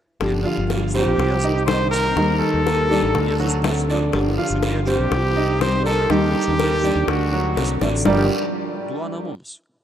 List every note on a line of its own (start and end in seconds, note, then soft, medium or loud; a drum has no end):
0.20 0.44 G1 medium
0.20 0.93 D3 medium
0.20 0.94 F3 medium
0.20 0.94 A#3 medium
0.20 0.93 D4 medium
0.20 0.93 G4 medium
0.20 high bongo medium
0.20 long guiro medium
0.45 0.85 F4 medium
0.45 0.86 F5 medium
0.58 1.04 G1 medium
0.70 high bongo medium
0.70 short guiro medium
0.94 1.19 F3 medium
0.94 1.18 A#3 soft
0.94 1.35 C4 medium
0.94 1.18 D4 medium
0.94 1.18 G4 medium
0.94 1.64 G4 loud
0.94 1.35 C5 medium
0.94 short guiro medium
1.06 1.17 A#1 medium
1.18 2.13 C2 loud
1.18 muted nylon-string guitar stroke medium
1.18 high bongo medium
1.18 long guiro medium
1.44 1.84 D#4 medium
1.44 1.84 D#5 medium
1.66 2.15 D#3 medium
1.66 2.16 G3 soft
1.66 2.17 C4 medium
1.66 2.17 G4 soft
1.66 1.90 C5 loud
1.66 high bongo medium
1.66 low bongo medium
1.66 short guiro medium
1.91 2.13 A#3 medium
1.91 2.40 A#4 loud
1.91 2.13 A#4 medium
1.91 short guiro medium
2.16 2.40 D#2 medium
2.16 2.89 D#3 medium
2.16 2.57 D#3 medium
2.16 2.90 G3 medium
2.16 2.90 A#3 medium
2.16 2.58 D#4 medium
2.16 2.89 D#4 medium
2.16 2.88 G4 medium
2.16 high bongo medium
2.16 long guiro medium
2.39 3.88 A4 loud
2.39 high bongo soft
2.54 3.01 D#2 medium
2.66 2.86 A#3 medium
2.66 2.86 A#4 medium
2.66 high bongo medium
2.66 short guiro medium
2.89 3.13 G3 medium
2.89 3.14 A#3 medium
2.89 3.31 D4 medium
2.89 3.14 D#4 medium
2.89 3.14 G4 medium
2.89 3.31 D5 medium
2.89 high bongo soft
2.89 short guiro medium
3.03 3.15 A1 medium
3.14 4.10 D2 loud
3.14 muted nylon-string guitar stroke medium
3.14 high bongo medium
3.14 long guiro medium
3.40 3.80 F#3 medium
3.40 3.80 F#4 medium
3.40 high bongo soft
3.62 4.11 D3 medium
3.62 4.12 A3 soft
3.62 4.12 C4 medium
3.62 4.12 F#4 medium
3.62 high bongo medium
3.62 low bongo medium
3.62 short guiro medium
3.89 4.30 D4 medium
3.89 4.30 D5 medium
3.89 short guiro medium
4.12 4.37 G1 medium
4.12 4.86 D3 medium
4.12 4.86 F3 medium
4.12 4.86 A#3 medium
4.12 4.86 D4 medium
4.12 4.85 G4 medium
4.12 high bongo medium
4.12 long guiro medium
4.38 4.78 F4 medium
4.38 4.78 F5 medium
4.50 4.97 G1 medium
4.63 high bongo medium
4.63 short guiro medium
4.86 5.11 F3 medium
4.86 5.11 A#3 medium
4.86 5.27 C4 medium
4.86 5.11 D4 medium
4.86 5.10 G4 medium
4.86 5.62 G4 loud
4.86 5.28 C5 medium
4.86 short guiro medium
4.99 5.11 B1 loud
5.11 6.06 C2 loud
5.11 muted nylon-string guitar stroke medium
5.11 high bongo medium
5.11 long guiro medium
5.36 5.77 D#4 medium
5.36 5.77 D#5 medium
5.60 6.08 D#3 soft
5.60 6.09 G3 soft
5.60 6.09 C4 medium
5.60 6.10 G4 medium
5.60 5.84 C5 loud
5.60 high bongo medium
5.60 low bongo medium
5.60 short guiro medium
5.85 6.06 A#3 medium
5.85 6.12 A4 loud
5.85 6.06 A#4 medium
5.85 short guiro medium
6.09 6.33 D#2 loud
6.09 6.82 D#3 medium
6.09 6.50 D#3 medium
6.09 6.83 G3 medium
6.09 6.83 A#3 medium
6.09 6.50 D#4 medium
6.09 6.82 D#4 medium
6.09 7.11 G4 loud
6.09 6.81 G4 medium
6.09 high bongo medium
6.09 long guiro medium
6.35 high bongo soft
6.48 6.94 D#2 medium
6.59 6.79 A#3 medium
6.59 6.79 A#4 medium
6.59 high bongo medium
6.59 short guiro medium
6.83 7.07 G3 medium
6.83 7.07 A#3 medium
6.83 7.24 D4 medium
6.83 7.07 D#4 medium
6.83 7.07 G4 medium
6.83 7.24 D5 medium
6.83 high bongo soft
6.83 short guiro medium
6.96 7.07 D#2 loud
7.07 7.55 D2 loud
7.07 7.82 F#4 medium
7.07 muted nylon-string guitar stroke medium
7.07 high bongo medium
7.07 long guiro medium
7.32 7.73 F#3 medium
7.32 7.73 F#4 medium
7.32 high bongo soft
7.57 7.79 C2 medium
7.57 8.05 D3 medium
7.57 8.05 A3 medium
7.57 8.05 C4 medium
7.57 8.06 F#4 medium
7.57 high bongo medium
7.57 short guiro medium
7.81 8.03 A1 loud
7.81 8.02 D4 medium
7.81 8.02 D5 medium
7.81 low bongo medium
7.81 short guiro medium
8.05 8.29 G1 medium
8.05 8.26 G2 medium
8.05 8.26 D3 medium
8.05 8.26 F3 medium
8.05 8.28 G3 medium
8.05 8.26 A#3 medium
8.05 8.29 D4 medium
8.05 8.26 D4 medium
8.05 8.29 F4 medium
8.05 8.29 G4 medium
8.05 8.27 G4 medium
8.05 8.29 A#4 medium
8.05 8.29 D5 loud
8.05 low bongo medium
8.05 long guiro loud